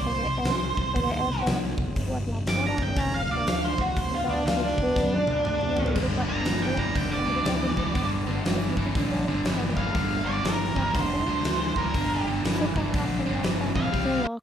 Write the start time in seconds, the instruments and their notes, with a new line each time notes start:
Already playing: fingered electric bass C2
0.00 lead electric guitar C5
0.25 fingered electric bass C2
0.44 fingered electric bass C2, snare, open hi-hat
0.77 fingered electric bass C2, kick
0.96 fingered electric bass D#2, kick, open hi-hat
1.27 fingered electric bass C2
1.46 fingered electric bass C2, snare, open hi-hat
1.78 fingered electric bass F#1, kick
1.96 fingered electric bass G1, kick, open hi-hat
2.27 fingered electric bass G1
2.46 fingered electric bass G1, lead electric guitar D6, snare, open hi-hat
2.67 lead electric guitar A#5
2.78 fingered electric bass G1, kick
2.83 lead electric guitar G5
2.96 fingered electric bass F1, lead electric guitar A#5, kick, open hi-hat
3.14 lead electric guitar F5
3.27 fingered electric bass D2
3.31 lead electric guitar D5
3.46 fingered electric bass D2, lead electric guitar F5, snare, open hi-hat
3.65 lead electric guitar C5
3.78 fingered electric bass D2, lead electric guitar F#4, kick
3.96 fingered electric bass D2, lead electric guitar C5, kick, open hi-hat
4.15 lead electric guitar F4
4.27 fingered electric bass D2, lead electric guitar D4
4.45 fingered electric bass D2, lead electric guitar F4, snare, open hi-hat
4.63 lead electric guitar D4
4.78 fingered electric bass D2, kick
4.96 fingered electric bass F#2, kick, snare
5.27 fingered electric bass D2, high tom
5.45 fingered electric bass D2, mid tom
5.61 mid tom
5.77 fingered electric bass A1, floor tom
5.86 floor tom
5.96 fingered electric bass G1, overdriven electric guitar G2 D3, kick, crash
6.27 fingered electric bass G1, overdriven electric guitar G2 D3, lead electric guitar A#5
6.45 fingered electric bass G1, overdriven electric guitar G2 E3, snare, open hi-hat
6.62 lead electric guitar G5
6.77 fingered electric bass G1, overdriven electric guitar G2 E3, lead electric guitar A#5, kick
6.95 fingered electric bass F1, overdriven electric guitar G2 D3, lead electric guitar G5, kick, open hi-hat
7.11 lead electric guitar D5
7.26 fingered electric bass D2, overdriven electric guitar G2 D3
7.44 fingered electric bass D2, overdriven electric guitar G2 E3, snare, open hi-hat
7.77 fingered electric bass D2, overdriven electric guitar G2 E3, kick
7.94 fingered electric bass G1, overdriven electric guitar G2 D3, kick, open hi-hat
8.26 fingered electric bass G1, overdriven electric guitar G2 D3
8.45 fingered electric bass G1, overdriven electric guitar G2 E3, snare, open hi-hat
8.77 fingered electric bass G1, overdriven electric guitar G2 E3, kick
8.95 fingered electric bass A#1, overdriven electric guitar G2 D3, kick, open hi-hat
9.27 fingered electric bass G1, overdriven electric guitar G2 D3
9.44 fingered electric bass G1, overdriven electric guitar G2 E3, snare, open hi-hat
9.77 fingered electric bass G1, overdriven electric guitar G2 E3, lead electric guitar F5, kick
9.95 fingered electric bass G1, overdriven electric guitar G2 D3, kick, open hi-hat
10.26 fingered electric bass G1, overdriven electric guitar G2 D3, lead electric guitar D5
10.43 fingered electric bass G1, overdriven electric guitar G2 E3, lead electric guitar A#4, snare, open hi-hat
10.76 fingered electric bass G1, overdriven electric guitar G2 E3, kick
10.93 fingered electric bass F1, overdriven electric guitar G2 D3, lead electric guitar C5, kick, open hi-hat
11.26 fingered electric bass D2, overdriven electric guitar G2 D3
11.44 fingered electric bass D2, overdriven electric guitar G2 E3, snare, open hi-hat
11.76 fingered electric bass D2, overdriven electric guitar G2 E3, lead electric guitar A#4, kick
11.94 fingered electric bass G1, overdriven electric guitar G2 D3, kick, open hi-hat
12.26 fingered electric bass G1, overdriven electric guitar G2 D3
12.43 fingered electric bass G1, overdriven electric guitar G2 E3, snare, open hi-hat
12.75 fingered electric bass G1, overdriven electric guitar G2 E3, kick
12.94 fingered electric bass A#1, overdriven electric guitar G2 D3, kick, open hi-hat
13.25 fingered electric bass G1, overdriven electric guitar G2 D3
13.43 fingered electric bass G1, overdriven electric guitar G2 E3, snare, open hi-hat
13.75 fingered electric bass A#1, overdriven electric guitar G2 E3, lead electric guitar F5, kick
13.92 fingered electric bass C2, overdriven electric guitar C3 G3, kick, open hi-hat
14.24 overdriven electric guitar C3 G3